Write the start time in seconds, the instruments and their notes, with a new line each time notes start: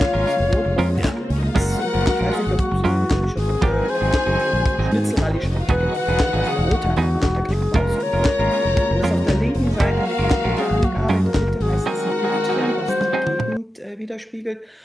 Already playing: string section C#3 G#3 A#3 F4 F5, alto flute C#5
0.01 kick, snare, clap, closed hi-hat
0.14 fingered electric bass G#1, clean electric guitar G#3 C#4 F4 A#4
0.26 clean electric guitar G#3 C#4 F4 A#4, open hi-hat
0.40 fingered electric bass F1
0.53 kick, closed hi-hat
0.65 fingered electric bass F1, muted clean electric guitar stroke
0.78 fingered electric bass F2, clean electric guitar G#3 C#4 F4 A#4, open hi-hat
0.91 muted clean electric guitar stroke
0.95 string section F#3 F#4
1.04 string section G#3 G#4, muted clean electric guitar stroke, kick, snare, clap, closed hi-hat
1.13 string section A#3 A#4
1.17 muted clean electric guitar stroke
1.22 string section C4 C5
1.30 fingered electric bass C#2, string section C#4 C#5, open hi-hat
1.38 string section D#4 D#5
1.43 string section F4 F5, muted clean electric guitar stroke
1.55 fingered electric bass F#1, string section F#3 F#4 F#5, clean electric guitar G#3 C#4 F4 A#4, alto flute A#4, kick, closed hi-hat
1.81 alto flute A#4, muted clean electric guitar stroke, open hi-hat
1.94 fingered electric bass F#1, clean electric guitar G#3 C#4 F4 A#4
2.06 muted clean electric guitar stroke, kick, snare, clap, closed hi-hat
2.19 fingered electric bass A#1, clean electric guitar G#3 C#4 F4 A#4
2.32 clean electric guitar G#3 C#4 F4 A#4, alto flute G#4, open hi-hat
2.47 fingered electric bass G#1
2.59 alto flute F#4, kick, closed hi-hat
2.72 fingered electric bass F#1, muted clean electric guitar stroke
2.84 fingered electric bass F#2, clean electric guitar G#3 C#4 F4 A#4, alto flute F#4, open hi-hat
2.97 muted clean electric guitar stroke
3.10 fingered electric bass F#1, muted clean electric guitar stroke, kick, snare, clap, closed hi-hat
3.24 muted clean electric guitar stroke
3.37 fingered electric bass G#1, string section D#3 C4 G#4 G#5, alto flute G#4, snare, open hi-hat
3.49 muted clean electric guitar stroke
3.62 fingered electric bass G#1, clean electric guitar F#3 C4 D#4 G#4, alto flute A#4, kick, closed hi-hat
3.88 alto flute C5, muted clean electric guitar stroke, open hi-hat
4.01 fingered electric bass G#1, clean electric guitar F#3 C4 D#4 G#4
4.13 kick, snare, clap, closed hi-hat
4.26 fingered electric bass F#1, clean electric guitar F#3 C4 D#4 G#4
4.39 clean electric guitar F#3 C4 D#4 G#4, open hi-hat
4.53 fingered electric bass A#1, muted clean electric guitar stroke
4.66 muted clean electric guitar stroke, kick, closed hi-hat
4.78 fingered electric bass G#1, clean electric guitar F#3 C4 D#4 G#4
4.91 fingered electric bass G#2, muted clean electric guitar stroke, open hi-hat
5.04 muted clean electric guitar stroke
5.17 fingered electric bass G#1, muted clean electric guitar stroke, kick, snare, clap, closed hi-hat
5.31 string section C4 C5, muted clean electric guitar stroke
5.43 fingered electric bass F1, string section C#4 C#5, snare, open hi-hat
5.51 string section D#4 D#5
5.56 string section F4 F5, muted clean electric guitar stroke
5.68 fingered electric bass E1, string section E3 G#3 D#4 F#4 F#5, clean electric guitar F#3 B3 D#4 G#4, alto flute B4, kick, closed hi-hat
5.94 alto flute B4, muted clean electric guitar stroke, open hi-hat
6.08 fingered electric bass E1, clean electric guitar F#3 B3 D#4 G#4
6.20 kick, snare, clap, closed hi-hat
6.33 fingered electric bass G#1, clean electric guitar F#3 B3 D#4 G#4
6.45 clean electric guitar F#3 B3 D#4 G#4, alto flute G#4, open hi-hat
6.59 fingered electric bass E1, muted clean electric guitar stroke
6.71 alto flute F#4, kick, closed hi-hat
6.84 fingered electric bass E1, muted clean electric guitar stroke
6.96 fingered electric bass E2, clean electric guitar F#3 B3 D#4 G#4, alto flute F#4, open hi-hat
7.10 muted clean electric guitar stroke
7.22 fingered electric bass E1, muted clean electric guitar stroke, kick, snare, clap, closed hi-hat
7.36 muted clean electric guitar stroke
7.49 fingered electric bass F#1, alto flute G#4, snare, open hi-hat
7.62 muted clean electric guitar stroke
7.73 fingered electric bass F1, string section C#3 A#3 F4 A#4 A#5, clean electric guitar G#3 C#4 F4 A#4, alto flute A#4, kick, closed hi-hat
8.00 alto flute C#5, muted clean electric guitar stroke, open hi-hat
8.13 fingered electric bass F1, clean electric guitar G#3 C#4 F4 A#4
8.25 muted clean electric guitar stroke, kick, snare, clap, closed hi-hat
8.39 fingered electric bass G#1, clean electric guitar G#3 C#4 F4 A#4
8.51 clean electric guitar G#3 C#4 F4 A#4, open hi-hat
8.65 fingered electric bass F1, muted clean electric guitar stroke
8.77 kick, closed hi-hat
8.91 fingered electric bass F1, muted clean electric guitar stroke
9.02 fingered electric bass F2, clean electric guitar G#3 C#4 F4 A#4, open hi-hat
9.16 muted clean electric guitar stroke
9.28 fingered electric bass C#2, muted clean electric guitar stroke, kick, snare, clap, closed hi-hat
9.42 string section A#3 A#4, muted clean electric guitar stroke
9.54 fingered electric bass F1, string section C4 C5, open hi-hat
9.62 string section C#4 C#5
9.67 muted clean electric guitar stroke
9.72 string section D#4 D#5
9.80 fingered electric bass F#1, string section F#3 F#4 F5, clean electric guitar G#3 C#4 F4 A#4, alto flute A#4, kick, closed hi-hat
10.05 alto flute A#4, open hi-hat
10.18 fingered electric bass F#1, clean electric guitar G#3 C#4 F4 A#4
10.31 kick, snare, clap, closed hi-hat
10.44 fingered electric bass A#1, clean electric guitar G#3 C#4 F4 A#4
10.57 clean electric guitar G#3 C#4 F4 A#4, alto flute G#4, open hi-hat
10.70 fingered electric bass G#1, muted clean electric guitar stroke
10.82 alto flute F#4, kick, closed hi-hat
10.96 fingered electric bass F#1, muted clean electric guitar stroke
11.08 fingered electric bass F#2, clean electric guitar G#3 C#4 F4 A#4, open hi-hat
11.21 alto flute A#4, muted clean electric guitar stroke
11.34 fingered electric bass F#1, muted clean electric guitar stroke, kick, snare, clap, closed hi-hat
11.48 muted clean electric guitar stroke
11.59 fingered electric bass G#1, string section D#3 G#3 C4 F#4 F#5, alto flute G#4, open hi-hat
11.73 muted clean electric guitar stroke
11.86 clean electric guitar F#3 C4 D#4 G#4, alto flute A#4
12.12 muted clean electric guitar stroke
12.24 clean electric guitar F#3 C4 D#4 G#4
12.37 muted clean electric guitar stroke
12.49 clean electric guitar F#3 C4 D#4 G#4
12.62 clean electric guitar F#3 C4 D#4 G#4
12.75 muted clean electric guitar stroke
12.88 alto flute C5, high tom
13.01 muted clean electric guitar stroke, high tom
13.13 clean electric guitar F#3 C4 D#4 G#4
13.26 muted clean electric guitar stroke, mid tom
13.39 muted clean electric guitar stroke, mid tom
13.52 muted clean electric guitar stroke